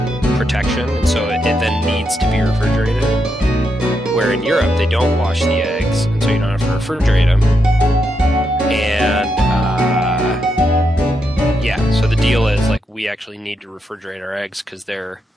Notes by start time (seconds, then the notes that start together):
Already playing: B1
0.07 B4
0.22 C#2 B2 D#3 F#3 A3 B3 D#4 F#4 A4
0.63 D#2 B2 D#3 F#3 A3 B3 D#4 F#4 A4 D#5
0.88 C5
1.02 E2 E3 B3 D4 G#4 B4
1.17 D5
1.30 F#5
1.43 E3 B3 D4 G#4 B4 B5
1.68 A5
1.82 E3 B3 D4 G#4 B4 G#5
2.06 F#5
2.21 A1 C#3 E3 A3 C#4 E4 A4 E5
2.46 D5
2.60 C#3 E3 A3 C#4 E4 A4 C#5
2.86 B4
3.00 C#3 E3 A3 C#4 E4 A4 C#5
3.25 D5
3.40 B1 B2 D#3 F#3 A3 B3 D#4 F#4 A4 D#5
3.64 C#5
3.80 B2 D#3 F#3 A3 B3 D#4 F#4 A4 B4
4.05 A#4
4.21 B2 D#3 F#3 A3 B3 D#4 F#4 A4
4.45 C#5
4.60 E2 E3 B3 D4 G#4 B4
4.85 D4
5.00 E3 B3 D4 F#4 G#4 B4
5.24 B4
5.41 E3 B3 D4 G#4 B4 C#5
5.64 A#4
5.80 A1 B2 E3 A3 C#4 E4 A4 B4
6.21 B2 E3 A3 C#4 E4 A4 B4
6.60 B2 E3 A3 C#4 E4 A4 B4
7.00 A1 C#3 E3 G#3 A3 C#4 E4 G#4 A4
7.41 C#3 E3 G#3 A3 C#4 E4 G#4 A4
7.64 F#5
7.80 C#3 E3 G#3 A3 C#4 E4 G#4 A4 E5
8.03 F5
8.19 D2 D3 F#3 A3 C#4 F#4 A4 F#5
8.44 A4
8.59 D3 F#3 A3 C#4 F#4 A4 C#5
8.84 E5
8.99 D3 F#3 A3 C#4 F#4 A4 F#5
9.23 G#5
9.37 B1 B2 D#3 F#3 A3 B3 D#4 F#4 A4 A5
9.63 G#5
9.78 B2 D#3 F#3 A3 B3 D#4 F#4 A4 F#5
10.02 E5
10.18 B2 D#3 F#3 A3 B3 D#4 F#4 A4 D#5
10.43 F#5
10.58 E2 E3 B3 D4 G#4 B4 E5
10.97 C#2 E3 B3 D4 G#4 B4
11.22 D5
11.37 B1 E3 B3 D4 G#4 B4 C#5
11.62 D5
11.77 A1 C#3 E3 A3 C#4 E4 A4 E5
12.03 D5
12.17 C#3 E3 A3 C#4 E4 A4 C#5
12.41 B4
12.57 C#3 E3 A3 C#4 E4 A4 C#5